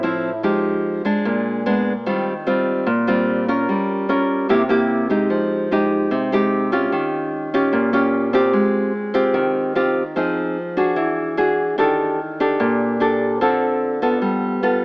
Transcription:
Already playing: A2
0.03 F3 C4 E4
0.43 F3 G#3 D#4 G4
1.05 G#3 D4
1.25 A#2
1.66 G#3 B3 D4
2.06 D#3 G3 C4 F4
2.47 G3 C4 F4
2.87 A#2
3.07 G3 C4 F4
3.48 C#4 F4 A#4
3.69 G3
4.09 C#4 F4 A#4
4.49 C3 A#3 E4 G4
4.69 A#3 E4 G4
5.10 G#3 D#4 G4
5.30 F3
5.71 G#3 D#4 G4
6.11 C3
6.32 G#3 D#4 G4
6.72 C#4 F4 G4
6.92 D#3
7.54 C#4 F4 G4
7.73 A#2
7.93 C#4 F4 G4
8.33 C4 F4 G4
8.53 G#3
9.14 C4 F4 G4
9.34 D#3
9.75 C4 F4 G4
10.16 F3 C4 D#4 G#4
10.77 D4 F#4 G#4
10.96 E3
11.37 D4 F#4 G#4
11.78 D#3 D4 G4 A4
12.40 D4 G4 A4
12.60 A#2
13.00 D4 G4 A4
13.41 D3 C4 F4 A4
14.02 B3 F4 A4
14.22 G3
14.63 B3 F4 A4

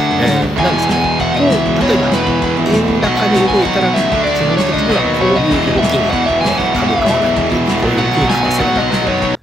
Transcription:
Already playing: D3 A3 D4 F#5
0.10 F#2 D3 F#3 A3 D4, crash
0.26 D2 D3 F#3 A3 D4, snare, crash
0.42 D2 D3 F#3 A3 D4, kick, crash
0.57 E1 E2 B2 E3 G#3 B3 E4 G#5, kick, crash
0.72 E1 E3 G#3 B3 E4, crash
0.88 E1 E3 G#3 B3 E4, snare, crash
0.92 G#5
1.03 E3 G#3 B3 E4, kick, crash
1.19 E1 E3 G#3 B3 E4 F#5, kick, crash
1.34 E1 E3 G#3 B3 E4 E5, crash
1.50 C#2 E3 G#3 B3 E4, snare, crash
1.65 E3 G#3 B3 E4, kick, crash
1.79 E1 E2 B2 E3 G#3 B3 E4 C#5, kick, crash
1.94 C#2 E3 G#3 B3 E4, crash
2.10 E1 E3 G#3 B3 E4 B4, snare, crash
2.25 E1 E3 G#3 B3 E4, kick, crash
2.41 E1 E3 G#3 B3 E4, kick, crash
2.57 G#1 E3 G#3 B3 E4, crash
2.71 E1 E3 G#3 B3 E4, snare, crash
2.87 E1 E3 G#3 B3 E4, kick, crash
3.02 B1 B2 F#3 B3 D#4 D#5, kick, crash
3.17 B1 B2 F#3 B3 D#4 F#5, crash
3.33 B1 B2 F#3 B3 D#4, snare, crash
3.48 B2 F#3 B3 D#4 G#5, kick, crash
3.63 B1 B2 F#3 B3 D#4 F#5, kick, crash
3.80 B1 B2 F#3 B3 D#4, crash
3.94 A1 B2 F#3 B3 D#4 E5, snare, crash
4.10 D2 D3 F#3 A3 D4, kick, crash
4.24 D2 A3 D4 D5, crash
4.28 D3 F#3
4.42 B1 D3 F#3 A3 D4, crash
4.57 D2 D3 F#3 A3 D4 C#5, snare, crash
4.72 C#2 D3 F#3 A3 D4 D#5, kick, crash
4.88 B1 B2 F#3 B3 D#4, kick, snare
5.04 D#2 B2 F#3 B3 D#4
5.19 B1 B2 F#3 B3 D#4 C#5, mid tom
5.34 B1 B2 F#3 B3 D#4 D#5, floor tom
5.48 E1 E2 B2 E3 G#3 B3 E4, kick, crash
5.66 E1, crash
5.74 E5, kick
5.82 E1 E2 B2 E3, snare, crash
5.96 E1 E2 B2 E3, crash
6.10 E2 B2 E3 F#5, kick, crash
6.26 E1 E3 G#3 B3 E4 E5, kick, crash
6.41 E1 E2 B2 E3 G#3 B3 E4 G#5, snare, crash
6.45 E3
6.57 B1 E2 B2 E3 F#5, kick, crash
6.73 E1 E2 B2 E3 G#3 B3 E4, kick, crash
6.89 E1 E5, crash
6.98 kick
7.06 E1 E2 B2 E3, snare, crash
7.20 B1 E2 B2 E3, crash
7.36 E1 E2 B2 E3, kick, crash
7.50 E1 E3 G#3 B3 E4, kick, crash
7.66 E1 E2 B2 E3 G#3 B3 E4, snare, crash
7.82 B1 B2 D#3 F#3 B3 D#4, kick, crash
7.98 B1 B2 F#3 B3 F#5, crash
8.14 B1 F#5, crash
8.22 kick
8.29 B1 B2 F#3 B3 G#5, snare, crash
8.45 B1 B2 F#3 B3, crash
8.60 B2 D#3 F#3 B3 D#4 F#5, kick, crash
8.76 B1 B2 D#3 F#3 B3 D#4 D#5, kick, crash
8.90 B1 B2 F#3 B3, snare, crash
9.05 F#2 B2 D#3 F#3 B3 D#4 C#5, kick, crash
9.20 B1 B2 F#3 B3, kick, crash

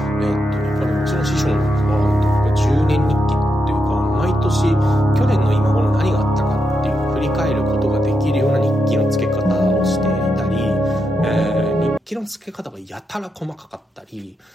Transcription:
Already playing: C#2 G#2 G#3
4.40 C#4 C#5
9.45 F#3
11.19 E3
11.87 G#4

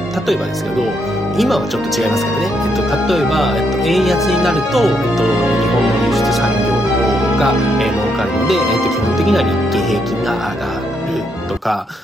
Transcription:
Already playing: G#1 F3 G#3 C4 C#5 F5
0.24 G#1 D#3 D#4 C5 D#5
0.61 D#3 G3 C4 D#4 G4 G5
0.99 G#1 D#5
1.35 D#3 G#3 C4 D#4 G#4 G#5
1.71 G#1 A#3 A#4 C5 A#5
2.10 D#3 C4 D#4 C#5
2.47 C2 D#3 G#3 C4 D#4 G#4 D#5 G#5
2.84 D#3 C4 D#4 F5
3.22 C2 G3 G4 D#5 G5
3.57 D#3 C4 D#4
3.93 C2 G#3 G#4 C5 G#5
4.28 D#3 C4 D#4 D#5
4.64 A#1 C#3 A#3 C#4 F4 C#5
5.02 F3 F4 F5
5.41 C#5
5.74 G3 G4 G5
5.92 A#3 A#4
5.96 A#5
6.08 G#3 G#4
6.13 F5 G#5
6.51 D#5
6.82 C2 C3 G3 E4 G4 E5
6.86 C2 A#3 C4 G5
7.18 G#3 G#4
7.23 G#5
7.59 C5
7.91 A#3 A#4 A#5
7.96 G4
8.27 E1 A#3 C4 E4 C5 C6
8.31 E2
9.01 F1 F2 G#3 C4 F4 G#4 G#5
9.05 G#4
9.39 G3 G4 G5
9.76 A#1 A#3 C#4 F4 C#5
10.14 F3 F4 F5
10.50 E3 G3 A#3
10.54 C2 C#4 E4 C5 E5
10.94 A#4
11.34 F1 F2 F3 G#3 C4 F4 G#4 F5
11.45 F2
11.54 F2

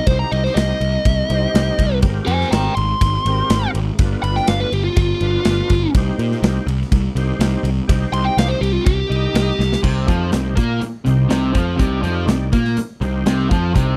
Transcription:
0.07 C2 D#4 C5, kick, ride
0.11 G4
0.19 A#5
0.31 C2 D#5, ride
0.44 C5, snare
0.55 C2 D#5, snare, ride
0.81 C2, ride
1.05 C2, kick, ride
1.30 C2 D#4 G4 C5, ride
1.54 C2, snare, ride
1.78 C2, kick, ride
2.02 G#1 C4 G4 A#4, kick, ride
2.26 F2 C5 G#5, ride
2.41 snare
2.51 G#1 G5 A#5, snare, ride
2.75 G#1 C6, ride
3.01 G#1, kick, ride
3.25 G#1 C4 G4 A#4, ride
3.50 G#1, snare, ride
3.74 G#1, ride
3.99 G1 D4 F4 B4, kick, ride
4.23 G1 B5, ride
4.36 G5, snare
4.47 G1 F5, snare, ride
4.60 B4
4.72 G1 G4, ride
4.84 F4
4.96 G1 F4, kick, ride
5.21 G1 D4 F4 B4, ride
5.45 G1, snare, ride
5.70 G1, kick, ride
5.94 C2 D#4 G4 C5, kick, ride
6.19 A#2, ride
6.32 snare
6.42 C2, snare, ride
6.67 C2, ride
6.82 snare
6.92 C2, kick, ride
7.15 C2 D#4 G4 C5, ride
7.39 C2, snare, ride
7.63 C2, ride
7.88 C2 D#4 G4 C5, kick, ride
8.12 C2 C6, ride
8.25 G5
8.37 C2 F5, snare, ride
8.48 C5
8.61 C2 G4, ride
8.73 F4
8.86 C2 G4, kick, ride
9.09 C2 D#4 G4 D#5, ride
9.34 C2, snare, ride
9.59 C2, snare
9.73 snare
9.82 C2 C3 D#4 G4 C5, kick, crash
10.08 F2 F3, kick, closed hi-hat
10.32 C2 C3, snare, closed hi-hat
10.56 A#2 A#3, kick, closed hi-hat
10.80 muted distorted electric guitar stroke, muted picked electric bass stroke, closed hi-hat
11.05 C2 C3 D#4 G4 C5, closed hi-hat
11.28 C2 C3, snare, closed hi-hat
11.53 F2 F3, kick, closed hi-hat
11.77 C2 C3 D#4 G4 D5, kick, closed hi-hat
12.02 F2 F3, closed hi-hat
12.27 C2 C3, snare, closed hi-hat
12.52 A#2 A#3, kick, closed hi-hat
12.65 snare
12.77 muted distorted electric guitar stroke, muted picked electric bass stroke, closed hi-hat
13.01 C2 C3 D#4 G4 C5, closed hi-hat
13.26 C2 C3, snare, closed hi-hat
13.50 F2 F3, kick, closed hi-hat
13.74 C2 C3 D#4 G4 C5, kick, closed hi-hat

